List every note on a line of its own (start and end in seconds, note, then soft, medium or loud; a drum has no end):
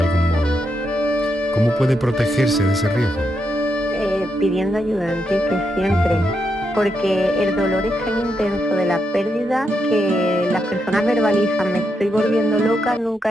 0.00 4.64 D3 medium
0.00 4.64 A3 medium
0.00 0.31 E4 medium
0.00 0.36 E5 medium
0.00 0.35 E5 loud
0.32 0.41 D4 medium
0.32 0.34 E4 medium
0.32 0.45 D5 medium
0.32 0.43 D5 medium
0.41 0.62 B3 medium
0.41 0.64 B4 medium
0.41 0.63 B4 medium
0.62 0.85 C4 medium
0.62 0.88 C5 medium
0.62 0.85 C5 medium
0.84 1.68 D4 medium
0.84 1.91 D5 loud
0.84 1.66 D5 medium
1.68 1.89 E4 medium
1.68 1.88 E5 medium
2.11 2.31 D4 medium
2.11 2.55 D5 medium
2.11 2.51 D5 medium
2.32 2.53 D4 medium
2.54 2.86 E4 medium
2.54 2.87 E5 medium
2.85 2.96 D4 medium
2.85 2.98 D5 medium
2.85 2.97 D5 medium
2.95 3.15 B3 medium
2.95 3.14 B4 medium
2.95 3.17 B4 medium
3.15 3.38 C4 medium
3.15 3.38 C5 medium
3.15 3.41 C5 medium
3.36 4.20 D4 medium
3.36 4.42 D5 medium
3.36 4.44 D5 medium
4.21 4.41 D4 medium
4.64 9.67 D3 medium
4.64 9.68 A3 medium
5.07 5.29 C4 medium
5.07 5.28 C5 medium
5.07 5.14 C5 medium
5.26 5.49 D4 medium
5.26 5.48 D5 medium
5.26 5.52 D5 medium
5.48 5.88 F4 medium
5.48 5.78 F5 medium
5.48 5.80 F5 medium
5.81 5.93 G5 medium
5.81 5.90 G5 medium
5.89 6.20 F4 medium
5.89 6.25 F5 medium
5.89 6.23 F5 loud
6.21 6.32 E4 medium
6.21 6.35 E5 medium
6.29 6.60 G4 medium
6.34 6.61 G5 loud
6.34 6.74 G5 loud
6.61 6.73 F4 medium
6.61 6.76 F5 medium
6.61 6.65 G5 medium
6.74 6.95 E4 medium
6.74 6.84 E5 medium
6.74 6.96 E5 medium
6.94 7.14 D4 medium
6.94 7.14 D5 medium
7.15 7.37 D4 medium
7.15 7.54 D5 loud
7.15 7.54 D5 medium
7.38 7.57 D4 medium
7.52 7.62 F5 medium
7.58 7.66 E4 medium
7.58 7.87 E5 medium
7.58 7.93 E5 medium
7.67 7.73 E4 medium
7.74 7.90 E4 medium
7.89 8.01 D4 medium
7.89 7.99 D5 medium
7.89 8.04 D5 medium
8.00 8.20 B3 medium
8.00 8.22 B4 medium
8.20 8.43 A3 medium
8.20 8.41 A4 medium
8.20 8.45 A4 medium
8.41 9.43 D4 medium
8.41 9.42 D5 medium
8.41 9.47 D5 medium
9.67 12.97 D3 medium
9.67 12.97 A3 medium
9.67 9.88 D4 medium
9.67 10.07 D5 medium
9.67 10.14 D5 loud
9.67 riq medium
9.90 10.08 D4 medium
10.09 10.40 E4 medium
10.09 10.39 E5 loud
10.09 10.42 E5 loud
10.09 riq medium
10.40 10.51 D4 medium
10.40 10.54 D5 medium
10.50 10.71 B3 medium
10.50 10.58 B4 medium
10.50 10.62 B4 medium
10.50 riq medium
10.57 10.66 C5 medium
10.64 10.68 B4 medium
10.64 10.74 B4 medium
10.71 10.93 C4 medium
10.71 10.92 C5 medium
10.71 10.81 C5 medium
10.93 11.73 D4 medium
10.93 11.94 D5 medium
10.93 11.94 D5 loud
10.93 riq medium
11.34 riq medium
11.74 11.94 E4 medium
11.74 riq medium
12.13 12.27 D4 medium
12.13 12.17 E4 medium
12.17 12.31 D5 medium
12.17 12.27 D5 loud
12.17 riq medium
12.26 12.59 D4 medium
12.26 12.34 C5 medium
12.32 12.62 D5 medium
12.32 12.58 D5 medium
12.59 12.97 E4 medium
12.59 12.92 E5 medium
12.59 12.94 E5 medium
12.59 riq medium
12.91 12.97 D5 medium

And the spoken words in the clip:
algún modo. ¿Cómo puede protegerse de ese riesgo? Eh, pidiendo ayuda, Enrique, siempre. Porque el dolor es tan intenso de la pérdida que las personas verbalizan, me estoy volviendo loca, nunca